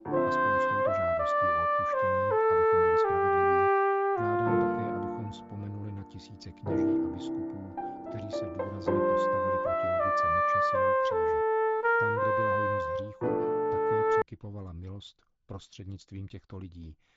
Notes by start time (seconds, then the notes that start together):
Already playing: G3 C#4 F4
0.05 D2 D3
0.11 F3 C4 C5
0.16 E5
0.86 E5
1.19 D5
1.94 C5
2.31 A4
3.05 G4
4.16 F4
4.46 G2 D3 F3 A#3 A4
6.66 C2 C3 E3 D4 A#4
7.77 G5
8.06 E5
8.33 D5
8.59 C5
8.86 F2 F3 G3 D4 C5
9.66 E5
10.00 D5
10.74 C5
11.11 A4
11.83 A#4
12.17 C5
13.21 B2 F3 A3 D4 B4
13.28 A4